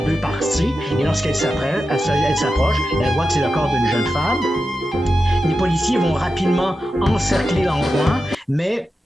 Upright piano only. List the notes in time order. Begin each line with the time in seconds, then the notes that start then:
0.27 D4 G4
0.40 B3 D4 G4
0.76 D4 G4
0.90 B3 D4 G4
1.27 D4 G4
1.40 B3 D4 G4
1.76 D4 G4
1.90 B3 D4 G4
2.28 D4 G4
2.40 B3 D4 G4
2.78 D4 G4
2.90 B3 D4 G4
3.29 F4 G#4
3.42 C4 F4 G#4
3.81 F4 G#4
3.92 C4 F4 G#4
4.31 F4 G#4
4.42 C4 F4 G#4
4.80 F4 G#4
4.93 C4 F4 G#4
5.31 F4 G#4
5.43 C4 F4 G#4
5.81 F4 G#4
5.93 C4 F4 G#4
6.29 F4 G#4
6.44 C4 F4 G#4
6.81 F4 G#4
6.93 C4 F4 G#4
7.31 D4 G4
7.43 B3 D4 G4
7.80 D4 G4
7.93 B3 D4 G4
8.30 D4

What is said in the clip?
deux parties. Mm. Et lorsqu'elle s'approche, elle voit que c'est le corps d'une jeune femme. Les policiers vont rapidement encercler l'endroit, mais